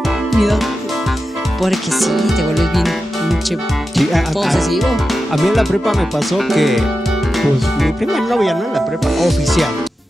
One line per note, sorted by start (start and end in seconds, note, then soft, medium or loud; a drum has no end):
0.00 0.21 A5 medium
0.04 0.19 C2 loud
0.04 1.97 C4 medium
0.04 1.97 E4 medium
0.04 0.21 E4 medium
0.04 0.20 A4 medium
0.04 1.98 A4 medium
0.04 0.20 C5 medium
0.04 0.21 D5 medium
0.04 1.98 D5 medium
0.04 0.21 E5 loud
0.04 kick loud
0.04 closed hi-hat medium
0.33 0.49 E4 medium
0.33 0.48 A4 medium
0.33 0.49 C5 medium
0.33 0.49 D5 medium
0.33 0.49 E5 medium
0.33 kick medium
0.33 closed hi-hat medium
0.50 0.59 D2 medium
0.50 kick loud
0.50 closed hi-hat soft
0.61 0.75 C3 medium
0.61 snare loud
0.61 clap medium
0.61 closed hi-hat medium
0.89 0.96 C3 medium
0.89 1.05 E4 medium
0.89 1.04 A4 medium
0.89 1.05 C5 medium
0.89 1.05 D5 medium
0.89 1.05 E5 medium
0.89 open hi-hat medium
1.06 1.15 C3 loud
1.06 kick medium
1.06 closed hi-hat medium
1.17 closed hi-hat medium
1.34 1.39 A2 soft
1.34 1.44 E4 medium
1.34 1.44 A4 medium
1.34 1.44 C5 medium
1.34 1.44 D5 medium
1.34 1.44 E5 medium
1.45 1.59 A2 medium
1.45 kick medium
1.45 closed hi-hat medium
1.63 closed hi-hat soft
1.73 snare loud
1.73 clap medium
1.73 closed hi-hat medium
1.91 1.99 C3 loud
2.00 2.37 E2 loud
2.00 4.21 A3 medium
2.00 4.22 F#4 medium
2.00 2.17 F#4 medium
2.00 2.17 G4 medium
2.00 4.22 G4 medium
2.00 2.17 A4 medium
2.00 2.10 C5 medium
2.00 2.17 D5 medium
2.00 2.17 F#5 medium
2.00 closed hi-hat medium
2.09 4.26 D5 medium
2.19 closed hi-hat soft
2.29 2.45 F#4 medium
2.29 2.45 G4 medium
2.29 2.45 A4 medium
2.29 2.45 D5 medium
2.29 2.45 F#5 loud
2.29 kick loud
2.29 closed hi-hat medium
2.57 2.73 F#4 medium
2.57 2.73 G4 medium
2.57 2.73 A4 medium
2.57 2.73 D5 medium
2.57 2.73 F#5 medium
2.57 kick loud
2.57 closed hi-hat medium
2.74 2.83 A2 medium
2.74 kick medium
2.74 closed hi-hat soft
2.85 2.99 E3 loud
2.85 snare loud
2.85 clap medium
2.85 closed hi-hat medium
3.13 3.20 E3 soft
3.13 3.29 F#4 medium
3.13 3.29 G4 medium
3.13 3.29 A4 medium
3.13 3.29 D5 medium
3.13 3.29 F#5 medium
3.13 open hi-hat medium
3.31 3.39 E3 medium
3.31 kick medium
3.31 closed hi-hat medium
3.41 closed hi-hat medium
3.59 3.63 D3 soft
3.59 3.69 F#4 medium
3.59 3.68 G4 medium
3.59 3.68 A4 medium
3.59 3.68 D5 medium
3.59 3.69 F#5 medium
3.69 3.83 D3 medium
3.69 kick medium
3.69 closed hi-hat medium
3.87 closed hi-hat medium
3.98 snare loud
3.98 clap medium
3.98 closed hi-hat medium
4.15 4.23 E3 medium
4.15 kick medium
4.26 closed hi-hat medium
4.43 4.51 B2 medium
4.43 closed hi-hat medium
4.53 4.67 C2 loud
4.53 6.46 C4 medium
4.53 6.46 E4 medium
4.53 4.69 E4 loud
4.53 4.69 A4 medium
4.53 6.46 A4 medium
4.53 4.69 C5 medium
4.53 4.69 D5 medium
4.53 6.47 D5 medium
4.53 4.69 E5 loud
4.53 kick loud
4.53 closed hi-hat medium
4.81 4.97 E4 medium
4.81 4.97 A4 medium
4.81 4.97 C5 medium
4.81 4.97 D5 medium
4.81 4.97 E5 medium
4.81 kick loud
4.81 closed hi-hat medium
4.99 5.07 D2 medium
4.99 kick medium
4.99 closed hi-hat medium
5.10 5.23 C3 medium
5.10 snare loud
5.10 clap medium
5.10 closed hi-hat medium
5.37 5.45 C3 medium
5.37 5.53 E4 medium
5.37 5.53 A4 medium
5.37 5.53 C5 medium
5.37 5.53 D5 medium
5.37 5.53 E5 medium
5.37 open hi-hat medium
5.55 5.63 C3 loud
5.55 kick medium
5.55 closed hi-hat medium
5.66 closed hi-hat medium
5.83 5.88 A2 soft
5.83 5.93 E4 medium
5.83 5.92 A4 medium
5.83 5.93 C5 medium
5.83 5.93 D5 medium
5.83 5.93 E5 medium
5.94 6.07 A2 loud
5.94 kick medium
5.94 closed hi-hat medium
6.11 closed hi-hat medium
6.22 snare loud
6.22 clap medium
6.22 closed hi-hat medium
6.39 6.48 C3 loud
6.49 6.85 E2 loud
6.49 8.70 A3 medium
6.49 8.70 F#4 medium
6.49 6.66 F#4 medium
6.49 6.65 G4 medium
6.49 8.71 G4 medium
6.49 6.65 A4 medium
6.49 6.65 D5 medium
6.49 8.71 D5 medium
6.49 6.66 F#5 medium
6.49 closed hi-hat medium
6.67 closed hi-hat medium
6.78 6.94 F#4 medium
6.78 6.93 G4 medium
6.78 6.93 A4 medium
6.78 6.93 D5 medium
6.78 6.94 F#5 medium
6.78 kick loud
6.78 closed hi-hat loud
7.06 7.22 F#4 medium
7.06 7.21 G4 medium
7.06 7.21 A4 medium
7.06 7.22 D5 medium
7.06 7.22 F#5 medium
7.06 kick loud
7.06 closed hi-hat medium
7.23 7.32 E2 medium
7.23 kick loud
7.23 closed hi-hat soft
7.34 7.48 E3 loud
7.34 snare loud
7.34 clap medium
7.34 closed hi-hat medium
7.62 7.69 E3 medium
7.62 7.78 F#4 medium
7.62 7.77 G4 medium
7.62 7.78 A4 medium
7.62 7.78 D5 medium
7.62 7.78 F#5 medium
7.62 kick loud
7.62 open hi-hat medium
7.79 7.88 E3 loud
7.79 kick medium
7.79 closed hi-hat medium
8.07 8.17 F#4 medium
8.07 8.17 G4 medium
8.07 8.17 A4 medium
8.07 8.17 D5 medium
8.07 8.17 F#5 medium
8.19 8.35 B5 medium
8.36 8.46 G5 medium
8.47 8.73 E5 medium
8.75 9.00 E5 medium
9.02 9.24 C2 loud
9.02 9.87 C4 medium
9.02 9.10 D#4 medium
9.02 9.87 A4 medium
9.02 9.87 D5 medium
9.02 kick loud
9.02 closed hi-hat medium
9.02 crash loud
9.02 tambourine medium
9.09 9.87 E4 medium
9.30 kick loud
9.30 closed hi-hat medium
9.30 tambourine medium
9.48 9.56 D2 loud
9.48 9.57 E4 medium
9.48 9.57 A4 medium
9.48 9.57 C5 medium
9.48 9.57 D5 medium
9.48 9.57 E5 medium
9.48 kick loud
9.48 closed hi-hat soft
9.58 9.74 E4 medium
9.58 9.74 A4 medium
9.58 9.74 C5 medium
9.58 9.74 D5 medium
9.58 9.74 E5 medium
9.58 snare loud
9.58 clap medium
9.58 closed hi-hat medium
9.58 tambourine medium
9.76 9.84 E2 medium